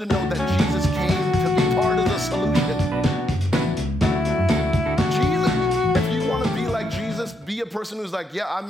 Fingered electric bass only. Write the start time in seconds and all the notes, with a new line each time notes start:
0.11 D2
0.49 F#2
0.61 D2
0.84 D2
1.09 D3
1.34 A1
1.59 B1
1.82 A#1
2.06 B1
2.44 D2
2.56 B1
2.80 B1
3.04 B2
3.29 F#1
3.52 A1
3.77 C#2
4.01 D2
4.38 F#2
4.50 D2
4.74 D2
4.98 D3
5.23 A1
5.47 B1
5.84 A1
5.95 A1
6.32 C#2
6.45 A1
6.68 A1
6.93 A2
7.05 A1
7.30 B1
7.42 muted fingered electric bass stroke
7.54 A1
7.66 A2